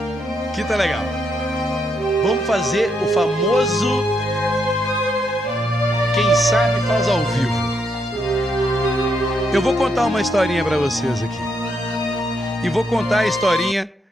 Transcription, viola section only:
0, 0, Header, 1, 2, 480
1, 0, Start_track
1, 0, Tempo, 865801
1, 115, Time_signature, 3, 2, 24, 8
1, 595, Tempo, 941915
1, 1075, Tempo, 875912
1, 3475, Tempo, 900901
1, 5395, Tempo, 972447
1, 6355, Tempo, 1015228
1, 7195, End_track
2, 0, Start_track
2, 0, Title_t, "Viola section"
2, 0, Program_c, 0, 48
2, 0, Note_on_c, 0, 62, 67
2, 105, Note_on_c, 0, 60, 77
2, 111, Note_off_c, 0, 62, 0
2, 1069, Note_on_c, 0, 67, 94
2, 1071, Note_off_c, 0, 60, 0
2, 1541, Note_off_c, 0, 67, 0
2, 1548, Note_on_c, 0, 68, 101
2, 2265, Note_off_c, 0, 68, 0
2, 2265, Note_on_c, 0, 72, 94
2, 2990, Note_on_c, 0, 74, 109
2, 2991, Note_off_c, 0, 72, 0
2, 3709, Note_on_c, 0, 72, 87
2, 3711, Note_off_c, 0, 74, 0
2, 3945, Note_off_c, 0, 72, 0
2, 3948, Note_on_c, 0, 70, 75
2, 4190, Note_off_c, 0, 70, 0
2, 4392, Note_on_c, 0, 68, 68
2, 4426, Note_on_c, 0, 67, 101
2, 4431, Note_off_c, 0, 68, 0
2, 5141, Note_on_c, 0, 65, 83
2, 5147, Note_off_c, 0, 67, 0
2, 5385, Note_on_c, 0, 63, 74
2, 5391, Note_off_c, 0, 65, 0
2, 5863, Note_on_c, 0, 58, 72
2, 5867, Note_off_c, 0, 63, 0
2, 7057, Note_off_c, 0, 58, 0
2, 7195, End_track
0, 0, End_of_file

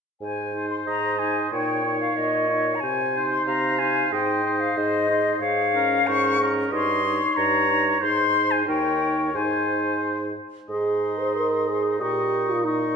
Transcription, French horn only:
0, 0, Header, 1, 2, 480
1, 0, Start_track
1, 0, Key_signature, -4, "major"
1, 0, Tempo, 651466
1, 150, Time_signature, 2, 2, 24, 8
1, 6388, Tempo, 673401
1, 7828, Tempo, 651466
1, 9493, End_track
2, 0, Start_track
2, 0, Title_t, "French horn"
2, 0, Program_c, 0, 60
2, 391, Note_on_c, 0, 63, 33
2, 864, Note_off_c, 0, 63, 0
2, 876, Note_on_c, 0, 63, 32
2, 1111, Note_off_c, 0, 63, 0
2, 1120, Note_on_c, 0, 63, 34
2, 1349, Note_off_c, 0, 63, 0
2, 1354, Note_on_c, 0, 63, 37
2, 1827, Note_off_c, 0, 63, 0
2, 1841, Note_on_c, 0, 63, 30
2, 2075, Note_off_c, 0, 63, 0
2, 2325, Note_on_c, 0, 63, 31
2, 2792, Note_off_c, 0, 63, 0
2, 2807, Note_on_c, 0, 63, 36
2, 3038, Note_off_c, 0, 63, 0
2, 3043, Note_on_c, 0, 63, 35
2, 3271, Note_off_c, 0, 63, 0
2, 3275, Note_on_c, 0, 63, 37
2, 3740, Note_off_c, 0, 63, 0
2, 3755, Note_on_c, 0, 63, 37
2, 3986, Note_off_c, 0, 63, 0
2, 4232, Note_on_c, 0, 61, 46
2, 4707, Note_off_c, 0, 61, 0
2, 4712, Note_on_c, 0, 61, 41
2, 4942, Note_off_c, 0, 61, 0
2, 4947, Note_on_c, 0, 63, 43
2, 5182, Note_off_c, 0, 63, 0
2, 5187, Note_on_c, 0, 63, 45
2, 5658, Note_off_c, 0, 63, 0
2, 5663, Note_on_c, 0, 63, 40
2, 5901, Note_off_c, 0, 63, 0
2, 5904, Note_on_c, 0, 63, 49
2, 6359, Note_off_c, 0, 63, 0
2, 6382, Note_on_c, 0, 63, 50
2, 6855, Note_off_c, 0, 63, 0
2, 6863, Note_on_c, 0, 63, 40
2, 7581, Note_off_c, 0, 63, 0
2, 7832, Note_on_c, 0, 68, 58
2, 8194, Note_on_c, 0, 72, 54
2, 8205, Note_off_c, 0, 68, 0
2, 8314, Note_off_c, 0, 72, 0
2, 8318, Note_on_c, 0, 70, 56
2, 8559, Note_on_c, 0, 68, 55
2, 8570, Note_off_c, 0, 70, 0
2, 8791, Note_off_c, 0, 68, 0
2, 8796, Note_on_c, 0, 67, 61
2, 9160, Note_on_c, 0, 65, 52
2, 9171, Note_off_c, 0, 67, 0
2, 9267, Note_on_c, 0, 63, 59
2, 9278, Note_off_c, 0, 65, 0
2, 9493, Note_off_c, 0, 63, 0
2, 9493, End_track
0, 0, End_of_file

